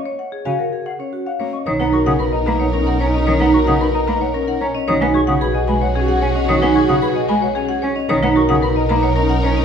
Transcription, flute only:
X:1
M:3/4
L:1/16
Q:1/4=112
K:F#
V:1 name="Flute"
z3 g f z e z2 f z c' | [K:B] d' f c' d' b a b f z2 a z | d' f c' d' b a b f z2 a z | d' f c' d' b g b f g z g z |
d' f c' d' b g b f g z g z | d' f c' d' b a b f a z a z |]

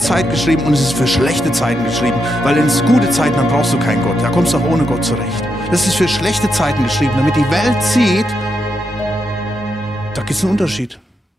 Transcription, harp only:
X:1
M:3/4
L:1/8
Q:1/4=67
K:Bbm
V:1 name="Harp" clef=bass
B,, B,, B, B,, B,, B, | B,, B,, B, B,, B,, B, | A,, A,, A, A,, A,, A, | A,, A,, A, A,, A,, A, |]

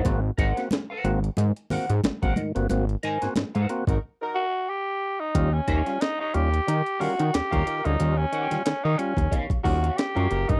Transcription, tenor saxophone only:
X:1
M:4/4
L:1/16
Q:"Swing 16ths" 1/4=91
K:Ebmix
V:1 name="Tenor saxophone"
z16 | z8 z2 _G2 =G3 E- | E D3 E E G4 _G2 =G3 E- | E D3 D E D2 z2 _G2 =G3 E |]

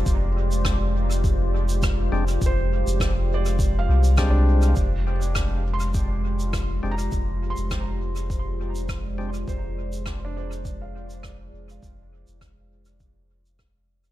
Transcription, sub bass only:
X:1
M:4/4
L:1/16
Q:"Swing 16ths" 1/4=102
K:Fdor
V:1 name="Sub bass" clef=bass
F,,,12- F,,,2 F,,,2 | F,,,3 F,,,6- F,,, C,,6 | F,,,12- F,,,2 F,,,2 | F,,,3 F,,,12- F,,, |
F,,,12- F,,,2 F,,,2 | F,,,3 F,,,12- F,,, |]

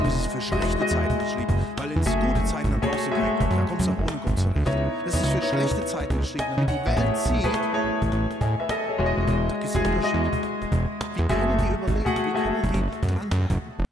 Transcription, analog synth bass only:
X:1
M:4/4
L:1/16
Q:"Swing 16ths" 1/4=104
K:F#dor
V:1 name="Analog synth bass" clef=bass
E,,,2 z F,,, E,,, z E,, z2 F,,, F,,, z2 E,, F,,,2- | F,,,2 G,,, z3 F,,, F,,, F,, z F,, F,,, z G,,, F,,, =D,, | C,,2 z E,, C,, z C, z2 C,, C,, z2 C, z ^A,,, | A,,, z B,,, z3 A,,, A,,, A,,, z A,, z3 E,,, ^E,,, |
E,,,2 z F,,, E,,, z E,, z2 E,,, E,,, z2 E,, F,,,2- | F,,,2 G,,, z3 F,,, F,,, F,,, z F,, z F,, F,,, z ^E,,, |]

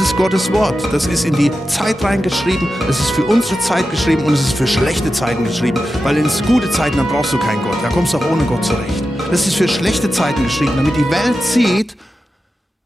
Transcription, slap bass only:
X:1
M:4/4
L:1/8
Q:"Swing" 1/4=122
K:F#
V:1 name="Slap bass" clef=bass
B,,,2 C,, B,,, A,,,2 F,,,2 | C,,2 B,,, C,, G,,,2 B,,, E,,, | F,,,2 G,,, E,,, C,,2 A,,, D,,, | =E,,,2 G,,,2 C,,2 B,,, ^E,,, |
F,,,2 A,,, B,,, C,,2 F,,, A,,, | B,,,2 C,, D,, C,,2 B,,, ^B,,, |]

